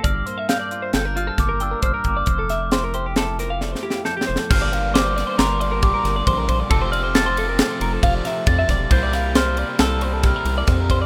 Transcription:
<<
  \new Staff \with { instrumentName = "Glockenspiel" } { \time 5/4 \key f \major \tempo 4 = 136 f'''4 g'''4 g'''8 f'''8 d'''8 e'''8 f'''8 d'''8 | f'''1 g'''4 | f'''4 d'''4 c'''4 d'''4. r8 | e'''8 f'''8 a'''2. a'''4 |
g'''4 f'''4 e'''4 f'''4. r8 | }
  \new Staff \with { instrumentName = "Clean electric guitar" } { \time 5/4 \key f \major d''8 c''16 e''16 f''16 d''8 c''16 a'16 bes'16 f'16 a'8 bes'16 g''16 bes'16 c''16 bes'8 d''16 | c''16 a'16 e''8 c''16 bes'16 c''16 g'16 a'8 bes'16 f''16 d''16 c''16 g'8 a'16 g'16 c''16 a'16 | c''16 d''16 f''8 c''8 d''16 c''16 bes'8 d''16 bes'16 g'16 bes'8 d''16 c''16 bes'16 c''16 d''16 | a'16 c''16 d''16 c''16 a'16 c''16 a'16 bes'16 a'8 bes'16 a'16 f''16 d''16 e''8 d''16 e''16 d''8 |
c''16 d''16 f''8 c''8 d''16 c''16 a'8 c''16 a'16 g'16 bes'8 d''16 c''16 bes'16 c''16 d''16 | }
  \new Staff \with { instrumentName = "Clean electric guitar" } { \time 5/4 \key f \major << { f'8 bes8 d'8 f'8 c'16 d'8. bes8 d'4 bes8 | r8 a8 e'8 g'8 e'4 a8 e'4 a8 | r1 r4 | r1 r4 |
r1 r4 | } \\ { g,2~ g,8 g4. g,4 | f,2~ f,8 f4. f,4 | r1 r4 | r1 r4 |
r1 r4 | } >> }
  \new Staff \with { instrumentName = "Overdriven electric guitar" } { \clef bass \time 5/4 \key f \major r1 r4 | r1 r4 | <g, d g bes d'>1~ <g, d g bes d'>4 | <f, c f a c'>1~ <f, c f a c'>4 |
<c g bes e'>1~ <c g bes e'>4 | }
  \new Staff \with { instrumentName = "Analog synth bass" } { \clef bass \time 5/4 \key f \major g,,8 r4. g,,4 g,,4 g,,16 r16 g,,8 | f,,1 r8 f,,16 r16 | g,,2 g,,4. g,,8 bes,,4 | f,,2~ f,,8 f,,8 f,,8 r8 f,8 e,,8 |
c,2 c,4. c,8 f,4 | }
  \new DrumStaff \with { instrumentName = "Drums" } \drummode { \time 5/4 <hh bd>8 hh8 <hh sn>8 hh8 <hh sn>8 hh8 <hh bd sn>8 hh8 <hh bd>8 <hh bd>8 | <hh bd>8 <hh sn>8 <hh sn>8 hh8 <hh sn>8 <hh sn>8 \tuplet 3/2 { sn8 sn8 sn8 sn8 sn8 sn8 } | <cymc bd>8 cymr8 <cymr sn>8 <cymr sn>8 <cymr sn>8 cymr8 <bd cymr>8 <cymr sn>8 <bd cymr>8 <bd cymr>8 | <bd cymr>8 cymr8 <cymr sn>8 cymr8 <cymr sn>8 cymr8 <bd cymr>8 <cymr sn>8 <bd cymr>8 <bd cymr sn>8 |
<bd cymr>8 <cymr sn>8 <cymr sn>8 cymr8 <cymr sn>8 cymr8 <bd cymr sn>8 cymr8 <bd cymr sn>8 <bd cymr>8 | }
>>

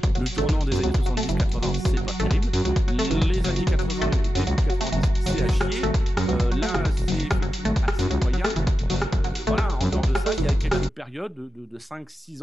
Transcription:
<<
  \new Staff \with { instrumentName = "Synth drone" } { \time 4/4 \key fis \minor \tempo 4 = 132 <fis fis'>1~ | <fis fis'>1~ | <fis fis'>1~ | <fis fis'>1~ |
<fis fis'>1~ | <fis fis'>1 | }
  \new Staff \with { instrumentName = "Synth arpeggio sound" } { \clef bass \time 4/4 \key fis \minor fis16 fis16 r16 a16 r8 fis16 fis16 r16 fis16 a16 e16 r8 fis16 r16 | fis16 fis16 r16 a16 r8 fis16 fis16 r16 fis16 a16 e16 r8 fis16 r16 | fis16 fis16 r16 a16 r8 fis16 fis16 r16 fis16 a16 e16 r8 fis16 r16 | fis16 fis16 r16 a16 r8 fis16 fis16 r16 fis16 a16 e16 r8 fis16 r16 |
fis16 fis16 r16 a16 r8 fis16 fis16 r16 fis16 a16 e16 r8 fis16 r16 | fis16 fis16 r16 a16 r8 fis16 fis16 r16 fis16 a16 e16 r8 fis16 r16 | }
  \new Staff \with { instrumentName = "FM bass" } { \clef bass \time 4/4 \key fis \minor fis,,16 fis,,16 r16 gis,,16 r8 fis,16 cis,16 r8. fis,,16 r16 e,,16 fis,,16 r16 | fis,,16 fis,,16 r16 gis,,16 r8 fis,16 cis,16 r8. fis,,16 r16 e,,16 fis,,16 r16 | fis,,16 fis,,16 r16 gis,,16 r8 fis,16 cis,16 r8. fis,,16 r8 fis,,16 fis,,16 | fis,,16 fis,,16 r16 gis,,16 r8 fis,16 cis,16 r8. fis,,16 r16 e,,16 fis,,16 r16 |
fis,,16 fis,,16 r16 gis,,16 r8 fis,16 cis,16 r8. fis,,16 r16 e,,16 fis,,16 r16 | fis,,16 fis,,16 r16 gis,,16 r8 fis,16 cis,16 r8. fis,,16 r16 e,,16 fis,,16 r16 | }
  \new DrumStaff \with { instrumentName = "Drums" } \drummode { \time 4/4 <hh bd>16 hh16 hho16 hh16 <hh bd>16 hh16 hho16 hh16 <hh bd>16 hh16 hho32 hh32 hh16 <hh bd>16 hh16 hho16 hh16 | <hh bd>16 hh16 hho16 hh16 <hh bd>16 hh16 hho16 hh16 <hh bd>16 hh16 hho32 hh32 hh16 <hh bd>16 hh16 hho16 hh16 | <hh bd>16 hh16 hho16 hh16 <hh bd>16 hh16 hho16 hh16 <hh bd>16 hh16 hho32 hh32 hh16 <hh bd>16 hh16 hho16 hh16 | <hh bd>16 <hh ss>16 hho16 hh16 <hh bd>16 hh16 <hho ss>16 hh16 <hh bd>16 hh16 hho32 hh32 <hh ss>16 <hh bd>16 hh16 hho16 hh16 |
<hh bd ss>16 hh16 hho16 hh16 <hh bd>16 <hh ss>16 hho16 hh16 <hh bd>16 hh16 <hho ss>32 hh32 hh16 <hh bd>16 hh16 hho16 <hh ss>16 | <hh bd>16 hh16 hho16 hh16 <hh bd ss>16 hh16 hho16 hh16 <hh bd>16 <hh ss>16 hho32 hh32 hh16 <hh bd>16 hh16 <hho ss>16 hh16 | }
>>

